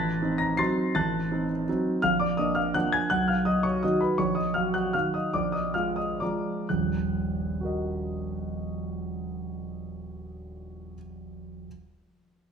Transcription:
Already playing: A1 A5 F#6 A6
0.22 C4 D#4
0.38 A#5 A#6
0.57 F#3 C4 D#4 C6 A6 C7
0.95 A1 A5 F#6 A6
1.31 C4 D#4
1.69 F#3 C4 D#4
2.02 A#1 F5 F6
2.20 D5 D6
2.37 A#3 D4 D#5 D#6
2.55 F5 F6
2.74 F3 A#3 D4 F#5 F#6
2.92 G#5 G#6
3.10 B1 F#5 F#6
3.28 F5 F6
3.45 F#3 F#4 D#5 D#6
3.63 C#5 C#6
3.83 D#3 F#3 F#4 D#5 D#6
4.01 B4 B5
4.18 A#1 C#5 C#6
4.35 D#5 D#6
4.54 F#3 F#4 F5 F6
4.74 F#5 F#6
4.93 D#3 F#3 F#4 F5 F6
5.14 D#5 D#6
5.34 A#1 D5 D6
5.52 D#5 D#6
5.74 G#3 F4 F5 F6
5.96 D#5 D#6
6.20 F3 G#3 F4 D5 A#5 D6
6.69 D#1 A#1 F#6
7.61 F#4 A#4
7.65 D#5

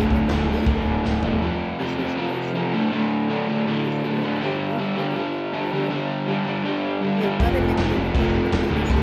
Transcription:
Already playing: D2 A2 D3
0.10 D1, kick
0.29 D1 D2 A2 D3, snare, crash
0.47 D2 A2 D3
0.65 D1 D2 A2 D3, kick, crash
0.86 D1
1.03 D1 D2 A2 D3, snare
1.23 E1 D2 A2 D3, floor tom
1.42 F2 C3 F3
1.79 F2 C3 F3
1.97 F2 C3 F3
2.16 F2 C3 F3
2.54 F2 C3 F3
2.72 D2 A2 D3
2.91 D2 A2 D3
3.28 D2 A2 D3
3.48 D2 A2 D3
3.67 D2 A2 D3
4.03 D2 A2 D3
4.22 D2 A2 D3
4.41 G2 D3 G3
4.78 G2 D3 G3
4.96 G2 D3 G3
5.15 G2 D3 G3
5.52 G2 D3 G3
5.72 G2 D3 G3
5.89 G2 D3 G3
6.27 G2 D3 G3
6.46 G2 D3 G3
6.65 G2 D3 G3
7.02 G2 D3 G3
7.21 G2 D3 G3
7.39 F1 F2 C3 F3, kick, crash
7.59 F1
7.76 F1 F2 C3 F3, snare, crash
7.95 F1 F2 C3 F3
8.14 F1 F2 C3 F3, kick, crash
8.50 E1 F2 C3 F3, snare, crash
8.69 D1 D2 A2 D3
8.88 D1 D2 A2 D3, kick, crash

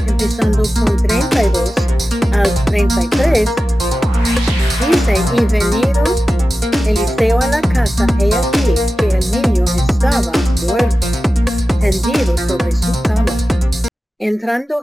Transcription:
0.08 A#1 A#3, closed hi-hat
0.19 A#1 A#3, open hi-hat, tambourine
0.31 closed hi-hat, tambourine
0.42 F3, kick, closed hi-hat, tambourine
0.53 A#1 C3, closed hi-hat
0.64 A#1, open hi-hat, tambourine
0.76 A#1 A#3, closed hi-hat, tambourine
0.87 A#3, kick, closed hi-hat, tambourine
0.98 A#1, closed hi-hat
1.09 A#1 F3, open hi-hat, tambourine
1.21 C3, closed hi-hat, tambourine
1.32 kick, snare, closed hi-hat
1.43 A#1 A#3, closed hi-hat
1.54 A#1 A#3, open hi-hat, tambourine
1.66 closed hi-hat, tambourine
1.77 F3, kick, cross-stick, closed hi-hat, tambourine
1.88 A#1 C3, closed hi-hat
1.99 A#1, open hi-hat, tambourine
2.11 A#3, closed hi-hat, tambourine
2.22 A#3, kick, closed hi-hat, tambourine
2.33 A#1, closed hi-hat
2.45 A#1 F3, cross-stick, open hi-hat, tambourine
2.56 A#1 C3, closed hi-hat, tambourine
2.67 kick, closed hi-hat, tambourine
2.78 A#1 A#3, closed hi-hat
2.90 A#1 A#3, open hi-hat, tambourine
3.01 closed hi-hat, tambourine
3.12 F3, kick, snare, closed hi-hat, tambourine
3.24 A#1 C3, closed hi-hat
3.35 A#1, open hi-hat, tambourine
3.46 A#3, closed hi-hat, tambourine
3.57 A#3, kick, cross-stick, closed hi-hat, tambourine, noise sweep
3.69 A#1, closed hi-hat
3.80 A#1 F3, open hi-hat, tambourine
3.91 C3, closed hi-hat, tambourine
4.02 kick, closed hi-hat, tambourine
4.14 A#1 A#3, closed hi-hat
4.25 A#1 A#3, open hi-hat, tambourine
4.36 A#1, cross-stick, closed hi-hat, tambourine
4.48 F3, kick, closed hi-hat, tambourine
4.59 A#1 C3, open hi-hat
4.70 A#1, open hi-hat, tambourine
4.82 A#3, closed hi-hat, tambourine
4.93 A#3, kick, snare, closed hi-hat, tambourine
5.04 A#1, closed hi-hat
5.15 A#1 F3, open hi-hat, tambourine
5.27 C3, closed hi-hat, tambourine
5.38 A#3, kick, cross-stick, closed hi-hat, tambourine
5.49 A#1, closed hi-hat
5.60 A#1 F3, open hi-hat, tambourine
5.72 C3, closed hi-hat, tambourine
5.83 kick, closed hi-hat, tambourine
5.94 A#1 A#3, closed hi-hat
6.05 A#1 A#3, cross-stick, open hi-hat, tambourine
6.17 A#1, closed hi-hat, tambourine
6.28 F3, kick, closed hi-hat, tambourine
6.39 A#1 C3, closed hi-hat
6.51 A#1, open hi-hat, tambourine
6.62 A#3, closed hi-hat, tambourine
6.73 A#3, kick, snare, closed hi-hat, tambourine
6.85 A#1, closed hi-hat
6.96 A#1 F3, open hi-hat, tambourine
7.07 C3, closed hi-hat, tambourine
7.18 kick, cross-stick, closed hi-hat, tambourine
7.30 A#1 A#3, closed hi-hat
7.41 A#1 A#3, open hi-hat, tambourine
7.52 closed hi-hat, tambourine
7.63 F3, kick, closed hi-hat, tambourine
7.75 A#1 C3, closed hi-hat
7.86 A#1, open hi-hat, tambourine
7.97 A#1 A#3, closed hi-hat, tambourine
8.09 A#3, kick, closed hi-hat, tambourine
8.20 A#1, closed hi-hat
8.31 A#1 F3, open hi-hat, tambourine
8.43 C3, closed hi-hat, tambourine
8.54 kick, snare, closed hi-hat, tambourine
8.65 A#1 A#3, closed hi-hat
8.76 A#1 A#3, open hi-hat, tambourine
8.88 closed hi-hat, tambourine
8.99 F3, kick, cross-stick, closed hi-hat, tambourine
9.10 A#1 C3, closed hi-hat
9.21 A#1, open hi-hat, tambourine
9.33 A#3, closed hi-hat, tambourine
9.44 A#3, kick, closed hi-hat, tambourine
9.55 A#1, closed hi-hat
9.66 A#1 F3, open hi-hat, tambourine
9.78 A#1 C3, closed hi-hat, tambourine
9.89 kick, closed hi-hat, tambourine
10.00 A#1 A#3, closed hi-hat
10.11 A#1 A#3, open hi-hat, tambourine
10.23 closed hi-hat, tambourine
10.34 F3, kick, snare, closed hi-hat, tambourine
10.45 A#1 C3, closed hi-hat
10.57 A#1, open hi-hat, tambourine
10.68 A#3, closed hi-hat, tambourine
10.79 A#3, kick, cross-stick, closed hi-hat, tambourine
10.91 A#1, closed hi-hat
11.02 A#1 F3, open hi-hat, tambourine
11.13 C3, closed hi-hat, tambourine
11.24 kick, closed hi-hat, tambourine
11.36 A#1 A#3, closed hi-hat
11.47 A#1 A#3, cross-stick, open hi-hat, tambourine
11.58 A#1, closed hi-hat, tambourine
11.69 F3, kick, closed hi-hat, tambourine
11.81 A#1 C3, open hi-hat
11.92 A#1, open hi-hat, tambourine
12.03 A#3, closed hi-hat, tambourine
12.14 A#3, kick, snare, closed hi-hat
12.26 A#1, closed hi-hat
12.37 A#1 F3, open hi-hat, tambourine
12.48 C3, closed hi-hat, tambourine
12.60 A#3, kick, cross-stick, closed hi-hat, tambourine
12.71 A#1, closed hi-hat
12.82 A#1 F3, open hi-hat, tambourine
12.94 C3, closed hi-hat, tambourine
13.05 kick, closed hi-hat, tambourine
13.16 A#1 A#3, closed hi-hat
13.27 A#1 A#3, cross-stick, open hi-hat, tambourine
13.39 A#1, closed hi-hat, tambourine
13.50 F3, kick, closed hi-hat, tambourine
13.61 A#1 C3, closed hi-hat
13.72 A#1, open hi-hat, tambourine
13.84 A#3, closed hi-hat, tambourine

